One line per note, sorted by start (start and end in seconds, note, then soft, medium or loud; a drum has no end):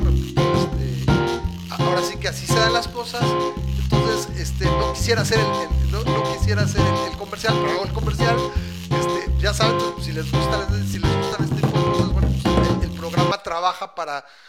0.00 0.16 C2 medium
0.00 1.05 C#4 medium
0.00 1.05 F4 loud
0.00 long guiro medium
0.37 0.65 F2 medium
0.37 0.62 F4 loud
0.37 0.62 G4 medium
0.37 0.62 C5 medium
0.37 high conga medium
0.37 short guiro medium
0.54 high conga medium
0.54 low conga medium
0.54 short guiro medium
0.72 1.01 C2 loud
0.72 long guiro medium
1.08 1.37 D#2 loud
1.08 1.33 F4 medium
1.08 1.33 G4 medium
1.08 1.33 A#4 loud
1.08 high conga medium
1.08 low conga medium
1.08 short guiro medium
1.27 short guiro medium
1.44 2.01 F2 medium
1.44 long guiro medium
1.79 2.04 F4 medium
1.79 2.04 G#4 medium
1.79 2.04 C5 medium
1.79 high conga medium
1.79 short guiro medium
1.98 short guiro medium
2.15 2.43 C2 medium
2.15 long guiro medium
2.49 2.65 C2 medium
2.49 2.75 F4 medium
2.49 2.75 G#4 medium
2.49 2.75 C5 medium
2.49 high conga medium
2.49 short guiro medium
2.68 short guiro medium
2.86 3.43 F2 medium
2.86 long guiro medium
3.21 3.46 F4 medium
3.21 3.46 G#4 medium
3.21 3.47 C5 medium
3.21 high conga medium
3.21 short guiro medium
3.40 short guiro medium
3.57 3.85 C2 medium
3.57 long guiro medium
3.92 4.07 C2 medium
3.92 4.18 F4 medium
3.92 4.18 G#4 medium
3.92 4.18 C5 medium
3.92 high conga medium
3.92 short guiro medium
4.10 short guiro medium
4.28 4.85 C2 medium
4.28 long guiro medium
4.64 4.89 E4 medium
4.64 4.89 G4 medium
4.64 4.90 C5 loud
4.64 high conga medium
4.64 short guiro medium
4.82 short guiro medium
5.00 5.28 G2 medium
5.00 long guiro medium
5.18 high conga medium
5.35 5.50 G2 medium
5.35 5.60 E4 medium
5.35 5.60 G4 medium
5.35 5.61 C5 medium
5.35 high conga medium
5.35 short guiro medium
5.53 short guiro medium
5.70 6.27 C2 medium
5.70 long guiro medium
6.06 6.31 E4 medium
6.06 6.31 G4 medium
6.06 6.32 C5 medium
6.06 high conga medium
6.06 short guiro medium
6.25 short guiro medium
6.42 6.70 G2 medium
6.42 long guiro medium
6.60 high conga medium
6.77 6.92 G2 medium
6.77 7.02 E4 medium
6.77 7.03 G4 medium
6.77 7.03 C5 medium
6.77 high conga medium
6.77 short guiro medium
6.96 short guiro medium
7.13 7.70 F2 medium
7.13 long guiro medium
7.48 7.73 F4 medium
7.48 7.73 G#4 medium
7.48 7.73 C5 medium
7.48 high conga medium
7.48 short guiro medium
7.67 short guiro medium
7.84 8.13 C2 medium
7.84 long guiro medium
8.02 high conga medium
8.19 8.34 C2 medium
8.19 8.44 F4 medium
8.19 8.45 G#4 medium
8.19 8.45 C5 medium
8.19 high conga medium
8.19 short guiro medium
8.37 short guiro medium
8.56 9.12 F2 medium
8.56 long guiro medium
8.91 9.16 F4 medium
8.91 9.16 G#4 medium
8.91 9.16 C5 medium
8.91 high conga medium
8.91 short guiro medium
9.09 short guiro medium
9.27 9.55 C2 medium
9.27 long guiro medium
9.62 9.76 G2 medium
9.62 9.87 F4 medium
9.62 9.87 G#4 medium
9.62 9.87 C5 medium
9.62 high conga medium
9.62 short guiro medium
9.79 short guiro medium
9.98 10.54 C2 medium
9.98 long guiro medium
10.33 10.58 E4 medium
10.33 10.58 G4 medium
10.33 10.58 C5 medium
10.33 high conga medium
10.33 short guiro medium
10.51 short guiro medium
10.68 10.97 G2 medium
10.68 long guiro medium
11.03 11.18 G2 medium
11.03 11.28 E4 medium
11.03 11.29 G4 medium
11.03 11.29 A#4 medium
11.03 high conga medium
11.03 short guiro medium
11.22 short guiro medium
11.39 11.96 F2 medium
11.39 high conga medium
11.39 long guiro medium
11.51 high conga medium
11.63 high conga medium
11.74 11.99 F4 medium
11.74 12.00 G#4 medium
11.74 12.00 C5 medium
11.74 high conga medium
11.74 short guiro medium
11.87 low conga medium
11.94 short guiro medium
11.99 low conga medium
12.10 12.39 C2 medium
12.10 long guiro medium
12.22 low conga medium
12.45 12.60 C2 medium
12.45 12.70 F4 medium
12.45 12.71 G#4 medium
12.45 12.71 C5 medium
12.45 low conga medium
12.45 short guiro medium
12.57 low conga medium
12.64 short guiro medium
12.69 low conga medium
12.82 13.31 F2 medium
12.82 long guiro medium
13.17 13.31 F4 medium
13.17 13.31 G#4 medium
13.17 13.31 C5 loud
13.17 high conga medium
13.17 short guiro medium